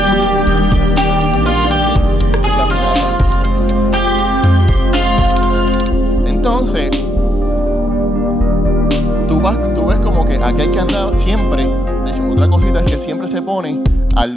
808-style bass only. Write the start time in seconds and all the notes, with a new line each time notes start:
Already playing: D#1
0.47 D#1
0.72 D#1
1.34 A#1
1.96 F1
2.21 F1
3.20 F1
4.44 F2
4.68 F1
5.18 F1
5.92 D#1
6.17 D#1
7.16 D#1
8.40 D#1
8.65 D#1
9.27 A#1
9.89 F1
10.14 F1
11.13 F1
12.37 F2
12.62 F1
13.86 D#1
14.10 D#1